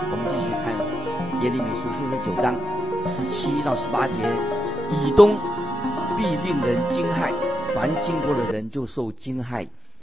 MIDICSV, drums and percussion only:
0, 0, Header, 1, 2, 480
1, 0, Start_track
1, 0, Tempo, 530973
1, 240, Time_signature, 4, 2, 24, 8
1, 7695, End_track
2, 0, Start_track
2, 0, Title_t, "Drums"
2, 121, Note_on_c, 9, 37, 22
2, 151, Note_off_c, 9, 37, 0
2, 151, Note_on_c, 9, 37, 25
2, 181, Note_off_c, 9, 37, 0
2, 181, Note_on_c, 9, 37, 28
2, 211, Note_off_c, 9, 37, 0
2, 211, Note_on_c, 9, 37, 30
2, 241, Note_off_c, 9, 37, 0
2, 241, Note_on_c, 9, 37, 35
2, 270, Note_off_c, 9, 37, 0
2, 270, Note_on_c, 9, 37, 39
2, 301, Note_off_c, 9, 37, 0
2, 301, Note_on_c, 9, 37, 41
2, 331, Note_off_c, 9, 37, 0
2, 331, Note_on_c, 9, 37, 45
2, 421, Note_off_c, 9, 37, 0
2, 721, Note_on_c, 9, 37, 73
2, 721, Note_on_c, 9, 42, 77
2, 812, Note_off_c, 9, 37, 0
2, 812, Note_off_c, 9, 42, 0
2, 1201, Note_on_c, 9, 42, 76
2, 1291, Note_off_c, 9, 42, 0
2, 1441, Note_on_c, 9, 37, 50
2, 1531, Note_off_c, 9, 37, 0
2, 1641, Note_on_c, 9, 42, 22
2, 1681, Note_off_c, 9, 42, 0
2, 1681, Note_on_c, 9, 42, 73
2, 1771, Note_off_c, 9, 42, 0
2, 2161, Note_on_c, 9, 37, 73
2, 2161, Note_on_c, 9, 42, 73
2, 2251, Note_off_c, 9, 37, 0
2, 2251, Note_off_c, 9, 42, 0
2, 2281, Note_on_c, 9, 42, 49
2, 2372, Note_off_c, 9, 42, 0
2, 2641, Note_on_c, 9, 42, 76
2, 2732, Note_off_c, 9, 42, 0
2, 2761, Note_on_c, 9, 37, 48
2, 2761, Note_on_c, 9, 42, 51
2, 2852, Note_off_c, 9, 37, 0
2, 2852, Note_off_c, 9, 42, 0
2, 3121, Note_on_c, 9, 42, 75
2, 3212, Note_off_c, 9, 42, 0
2, 3241, Note_on_c, 9, 42, 48
2, 3301, Note_off_c, 9, 42, 0
2, 3301, Note_on_c, 9, 42, 39
2, 3361, Note_off_c, 9, 42, 0
2, 3361, Note_on_c, 9, 37, 72
2, 3361, Note_on_c, 9, 42, 31
2, 3420, Note_off_c, 9, 42, 0
2, 3420, Note_on_c, 9, 42, 26
2, 3451, Note_off_c, 9, 37, 0
2, 3481, Note_off_c, 9, 42, 0
2, 3481, Note_on_c, 9, 42, 35
2, 3571, Note_off_c, 9, 42, 0
2, 3721, Note_on_c, 9, 42, 23
2, 3741, Note_off_c, 9, 42, 0
2, 3741, Note_on_c, 9, 42, 27
2, 3761, Note_off_c, 9, 42, 0
2, 3761, Note_on_c, 9, 42, 31
2, 3781, Note_off_c, 9, 42, 0
2, 3781, Note_on_c, 9, 42, 34
2, 3801, Note_off_c, 9, 42, 0
2, 3801, Note_on_c, 9, 42, 38
2, 3892, Note_off_c, 9, 42, 0
2, 4081, Note_on_c, 9, 37, 46
2, 4081, Note_on_c, 9, 42, 72
2, 4172, Note_off_c, 9, 37, 0
2, 4172, Note_off_c, 9, 42, 0
2, 4201, Note_on_c, 9, 42, 49
2, 4291, Note_off_c, 9, 42, 0
2, 4441, Note_on_c, 9, 42, 34
2, 4531, Note_off_c, 9, 42, 0
2, 4561, Note_on_c, 9, 42, 72
2, 4651, Note_off_c, 9, 42, 0
2, 4681, Note_on_c, 9, 37, 69
2, 4681, Note_on_c, 9, 42, 50
2, 4771, Note_off_c, 9, 37, 0
2, 4771, Note_off_c, 9, 42, 0
2, 5041, Note_on_c, 9, 42, 75
2, 5131, Note_off_c, 9, 42, 0
2, 5161, Note_on_c, 9, 42, 46
2, 5251, Note_off_c, 9, 42, 0
2, 5400, Note_on_c, 9, 37, 45
2, 5400, Note_on_c, 9, 42, 34
2, 5491, Note_off_c, 9, 37, 0
2, 5491, Note_off_c, 9, 42, 0
2, 5521, Note_on_c, 9, 42, 73
2, 5611, Note_off_c, 9, 42, 0
2, 5641, Note_on_c, 9, 42, 22
2, 5661, Note_off_c, 9, 42, 0
2, 5661, Note_on_c, 9, 42, 25
2, 5680, Note_off_c, 9, 42, 0
2, 5680, Note_on_c, 9, 42, 29
2, 5700, Note_off_c, 9, 42, 0
2, 5700, Note_on_c, 9, 42, 33
2, 5791, Note_off_c, 9, 42, 0
2, 5880, Note_on_c, 9, 42, 31
2, 5940, Note_off_c, 9, 42, 0
2, 5940, Note_on_c, 9, 42, 25
2, 6000, Note_off_c, 9, 42, 0
2, 6000, Note_on_c, 9, 42, 70
2, 6060, Note_off_c, 9, 42, 0
2, 6060, Note_on_c, 9, 42, 17
2, 6120, Note_off_c, 9, 42, 0
2, 6120, Note_on_c, 9, 42, 47
2, 6210, Note_off_c, 9, 42, 0
2, 6360, Note_on_c, 9, 42, 34
2, 6450, Note_off_c, 9, 42, 0
2, 6480, Note_on_c, 9, 37, 21
2, 6480, Note_on_c, 9, 42, 69
2, 6501, Note_off_c, 9, 37, 0
2, 6501, Note_on_c, 9, 37, 26
2, 6520, Note_off_c, 9, 37, 0
2, 6520, Note_on_c, 9, 37, 29
2, 6540, Note_off_c, 9, 37, 0
2, 6540, Note_on_c, 9, 37, 33
2, 6560, Note_off_c, 9, 37, 0
2, 6560, Note_on_c, 9, 37, 37
2, 6571, Note_off_c, 9, 42, 0
2, 6581, Note_off_c, 9, 37, 0
2, 6581, Note_on_c, 9, 37, 41
2, 6601, Note_on_c, 9, 42, 49
2, 6671, Note_off_c, 9, 37, 0
2, 6691, Note_off_c, 9, 42, 0
2, 6960, Note_on_c, 9, 42, 71
2, 7051, Note_off_c, 9, 42, 0
2, 7080, Note_on_c, 9, 37, 69
2, 7080, Note_on_c, 9, 42, 46
2, 7171, Note_off_c, 9, 37, 0
2, 7171, Note_off_c, 9, 42, 0
2, 7321, Note_on_c, 9, 42, 32
2, 7411, Note_off_c, 9, 42, 0
2, 7440, Note_on_c, 9, 42, 71
2, 7531, Note_off_c, 9, 42, 0
2, 7561, Note_on_c, 9, 42, 48
2, 7651, Note_off_c, 9, 42, 0
2, 7695, End_track
0, 0, End_of_file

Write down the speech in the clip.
我们继续看耶利米书四十九章十七到十八节：以东必令人惊骇，凡经过的人就受惊骇，